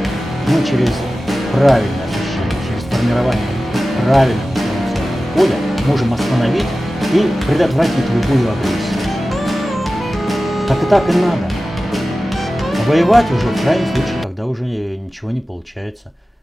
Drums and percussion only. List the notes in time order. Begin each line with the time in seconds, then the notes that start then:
0.05 kick, open hi-hat
0.47 snare, open hi-hat
0.87 kick, open hi-hat
1.27 snare, open hi-hat
1.69 kick, open hi-hat
2.11 snare
2.37 mid tom
2.44 floor tom
2.51 kick, open hi-hat
2.91 snare, open hi-hat
3.32 kick, open hi-hat
3.73 snare, open hi-hat
4.14 kick, open hi-hat
4.55 snare, open hi-hat
4.96 kick, open hi-hat
5.37 snare, open hi-hat
5.78 kick, open hi-hat
6.18 snare, open hi-hat
6.60 kick, open hi-hat
7.01 snare, open hi-hat
7.41 kick, open hi-hat
7.82 snare, open hi-hat
7.97 snare
8.23 kick, open hi-hat
8.63 snare, open hi-hat
8.91 snare
8.98 snare
9.04 kick, open hi-hat
9.32 kick
9.46 snare, open hi-hat
9.86 kick, open hi-hat
10.13 kick
10.27 snare, open hi-hat
10.68 kick, open hi-hat
10.95 kick
11.09 snare, open hi-hat
11.50 kick, open hi-hat
11.77 kick
11.92 snare, open hi-hat
12.32 kick, open hi-hat
12.59 kick
12.73 snare, open hi-hat
13.13 kick, open hi-hat
13.41 kick
13.54 snare, open hi-hat
13.95 kick, open hi-hat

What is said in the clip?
Мы через правильное освещение, через формирование правильного информационного поля можем остановить и предотвратить любую агрессию. Так и так и надо. А воевать уже в крайнем случае, когда уже ничего не получается.